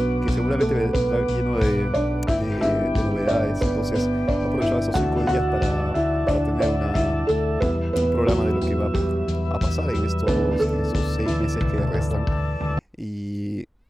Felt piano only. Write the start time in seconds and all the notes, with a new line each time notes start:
Already playing: F#3 B3 D4 F#4 B4
0.60 A3 A4
0.93 B3 B4
1.94 D4 D5
2.27 E4 E5
2.61 G3 B3 D4 E4 E5
3.27 D4 D5
3.61 B3 B4
3.94 B3 B4
4.28 D4 D5
4.61 E4 E5
4.94 E3 A3 D4 F#4 F#5
5.27 F#4 F#5
5.94 E4 E5
6.27 D4 D5
6.60 D4 D5
6.94 E4 E5
7.27 A3 A4
7.60 E3 G3 B3 B4
7.93 B3 B4
8.27 F#3 F#4
8.61 E3 G3 B3
8.94 G3 G4
9.93 G3 G4
10.27 E3 A3 B3 D4 B4
10.60 A3 A4
11.26 E3 E4